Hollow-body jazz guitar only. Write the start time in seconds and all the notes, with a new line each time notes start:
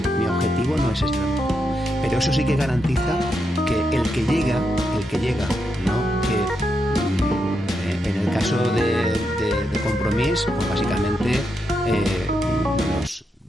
0.04 F3 A3 G4
1.49 F#3 C4 E4
4.28 G#3 B3 F#4 A#4
5.14 B3 F4 A#4
5.49 B3 F4 A#4
5.86 F#3 A#3 G#4
7.31 G3 A#3 F4 A4
8.27 E3 A#3 D#4
8.77 F3 C4 D#4 G#4
10.48 F#3 B3 C#4
10.84 G#3 B3 F4
11.20 G#3 B3 F4
11.92 F3 A#3 D#4
12.78 F3 A#3 D#4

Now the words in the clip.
Mi objetivo no es ese tampoco. Pero eso sí que garantiza que el que llega el que llega, ¿no? Que mm, en el caso de, de, de pues básicamente eh, los